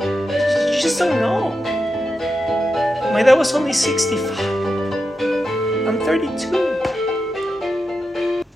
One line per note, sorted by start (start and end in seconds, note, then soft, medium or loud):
0.00 0.54 G2 medium
0.00 0.28 G4 medium
0.00 0.27 G4 medium
0.00 0.26 B4 medium
0.00 0.27 D5 medium
0.00 0.26 G5 medium
0.00 0.27 B5 medium
0.27 0.72 G3 soft
0.27 0.72 B3 soft
0.27 0.73 D4 medium
0.27 0.40 B4 medium
0.27 0.79 D5 loud
0.27 0.40 D5 medium
0.27 0.41 G5 medium
0.27 0.39 B5 medium
0.40 0.54 B4 soft
0.40 0.54 D5 soft
0.40 0.54 B5 soft
0.54 1.09 D3 medium
0.54 0.82 G4 medium
0.54 0.81 B4 medium
0.54 0.81 D5 medium
0.54 0.81 G5 medium
0.54 0.82 B5 medium
0.82 1.05 G3 soft
0.82 1.05 B3 soft
0.82 1.05 D4 medium
0.82 0.96 B4 medium
0.82 0.90 B4 medium
0.82 0.96 D5 medium
0.82 0.96 G5 medium
0.82 0.94 B5 medium
0.96 1.10 B4 soft
0.96 1.38 C5 loud
0.96 1.10 D5 soft
0.96 1.10 B5 medium
1.10 1.63 A2 medium
1.10 1.36 E4 medium
1.10 1.37 A4 medium
1.10 1.38 C5 medium
1.10 1.36 E5 medium
1.10 1.37 A5 medium
1.37 1.81 A3 medium
1.37 1.82 C4 soft
1.37 1.51 E4 medium
1.37 1.82 E4 medium
1.37 1.50 A4 medium
1.37 1.51 E5 medium
1.37 1.49 A5 medium
1.50 1.64 E4 soft
1.50 1.64 A4 soft
1.50 1.64 A5 medium
1.64 2.18 E2 medium
1.64 1.91 E4 medium
1.64 1.92 A4 medium
1.64 1.92 C5 medium
1.64 1.91 E5 medium
1.64 2.16 E5 medium
1.64 1.92 A5 medium
1.92 2.15 A3 soft
1.92 2.15 C4 soft
1.92 2.06 E4 medium
1.92 2.15 E4 medium
1.92 2.05 A4 medium
1.92 2.06 E5 medium
1.92 2.04 A5 medium
2.06 2.18 E4 soft
2.06 2.19 A4 soft
2.06 2.19 A5 medium
2.19 2.73 E2 medium
2.19 2.46 E4 medium
2.19 2.46 G#4 medium
2.19 2.46 B4 medium
2.19 2.45 E5 medium
2.19 2.77 E5 loud
2.19 2.46 G#5 medium
2.46 2.90 G#3 soft
2.46 2.91 B3 soft
2.46 2.60 E4 medium
2.46 2.91 E4 medium
2.46 2.60 B4 medium
2.46 2.60 E5 medium
2.46 2.59 G#5 medium
2.60 2.73 E4 soft
2.60 2.73 B4 medium
2.60 2.73 G#5 soft
2.73 3.27 B2 medium
2.73 3.00 E4 medium
2.73 3.01 G#4 medium
2.73 3.00 B4 medium
2.73 2.95 D5 medium
2.73 2.99 E5 medium
2.73 3.00 G#5 medium
2.95 3.03 D5 medium
3.00 3.24 G#3 soft
3.00 3.24 B3 soft
3.00 3.14 E4 medium
3.00 3.24 E4 medium
3.00 3.14 B4 medium
3.00 3.56 C5 medium
3.00 3.14 E5 medium
3.00 3.13 G#5 medium
3.14 3.28 E4 soft
3.14 3.28 B4 soft
3.14 3.28 G#5 medium
3.29 3.82 C3 medium
3.29 3.55 E4 medium
3.29 3.56 G4 medium
3.29 3.55 C5 medium
3.29 3.54 E5 medium
3.29 3.55 G5 medium
3.55 3.99 G3 soft
3.55 4.00 C4 soft
3.55 3.69 E4 medium
3.55 4.00 E4 medium
3.55 3.69 C5 medium
3.55 3.69 E5 medium
3.55 3.68 G5 medium
3.69 3.82 E4 soft
3.69 3.82 C5 soft
3.69 3.83 G5 medium
3.83 4.36 G2 medium
3.83 4.10 E4 medium
3.83 4.10 G4 medium
3.83 4.33 A4 loud
3.83 4.10 C5 medium
3.83 4.09 E5 medium
3.83 4.10 G5 medium
4.10 4.32 G3 soft
4.10 4.32 C4 soft
4.10 4.24 E4 medium
4.10 4.32 E4 medium
4.10 4.24 C5 medium
4.10 4.24 E5 medium
4.10 4.23 G5 medium
4.24 4.37 E4 soft
4.24 4.38 C5 soft
4.24 4.36 G5 medium
4.37 4.90 G2 medium
4.37 4.88 G4 medium
4.37 4.65 G4 medium
4.37 4.63 B4 medium
4.37 4.64 D5 medium
4.37 4.63 G5 medium
4.37 4.64 B5 medium
4.64 5.08 G3 medium
4.64 5.08 B3 soft
4.64 5.08 D4 medium
4.64 4.78 B4 medium
4.64 4.77 D5 medium
4.64 4.78 G5 medium
4.64 4.77 B5 medium
4.78 4.90 B4 soft
4.78 4.90 D5 soft
4.78 4.91 B5 medium
4.91 5.44 D3 medium
4.91 5.18 G4 medium
4.91 5.18 B4 medium
4.91 5.18 D5 medium
4.91 5.17 G5 medium
4.91 5.18 B5 medium
5.18 5.40 G3 soft
5.18 5.40 B3 soft
5.18 5.41 D4 medium
5.18 5.32 B4 medium
5.18 5.44 B4 medium
5.18 5.31 D5 medium
5.18 5.32 G5 medium
5.18 5.30 B5 medium
5.32 5.45 B4 soft
5.32 5.45 D5 soft
5.32 5.45 B5 soft
5.44 5.98 A2 medium
5.44 5.70 E4 medium
5.44 5.71 A4 medium
5.44 6.23 A4 medium
5.44 5.72 C5 medium
5.44 5.70 E5 medium
5.44 5.71 A5 medium
5.71 6.16 A3 medium
5.71 6.16 C4 soft
5.71 5.86 E4 medium
5.71 6.16 E4 medium
5.71 5.85 A4 medium
5.71 5.85 E5 medium
5.71 5.84 A5 medium
5.85 5.99 E4 soft
5.85 5.99 A4 soft
5.85 5.99 A5 medium
6.00 6.52 E2 medium
6.00 6.25 E4 medium
6.00 6.25 A4 medium
6.00 6.27 C5 medium
6.00 6.25 E5 medium
6.00 6.26 A5 medium
6.26 6.48 A3 soft
6.26 6.49 C4 soft
6.26 6.40 E4 medium
6.26 6.49 E4 medium
6.26 6.40 A4 medium
6.26 6.40 E5 medium
6.26 6.39 A5 medium
6.40 6.52 E4 soft
6.40 6.53 A4 soft
6.40 6.54 A5 medium
6.53 6.79 E4 medium
6.53 6.80 G4 medium
6.53 6.79 C5 medium
6.53 6.91 C5 medium
6.53 6.78 E5 medium
6.53 6.80 G5 medium
6.80 6.93 E4 medium
6.80 6.92 C5 medium
6.80 6.94 E5 medium
6.80 6.92 G5 medium
6.93 7.06 E4 soft
6.93 7.32 A4 medium
6.93 7.06 C5 soft
6.93 7.07 G5 soft
7.07 7.33 E4 medium
7.07 7.35 G4 medium
7.07 7.34 C5 medium
7.07 7.32 E5 medium
7.07 7.33 G5 medium
7.34 7.48 E4 medium
7.34 7.60 G4 medium
7.34 7.47 C5 medium
7.34 7.48 E5 medium
7.34 7.46 G5 medium
7.47 7.60 E4 soft
7.47 7.61 C5 soft
7.47 7.62 G5 medium
7.60 8.12 F4 medium
7.60 7.87 A4 medium
7.60 7.88 D5 medium
7.60 7.88 F5 medium
7.88 8.02 A4 medium
7.88 8.01 D5 medium
7.88 8.00 F5 medium
8.01 8.14 D5 soft
8.01 8.14 F5 medium
8.14 8.43 F4 medium
8.14 8.41 A4 medium
8.14 8.41 D5 medium
8.14 8.42 F5 medium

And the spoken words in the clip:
you just don't know. My dad was only 65. I'm 32.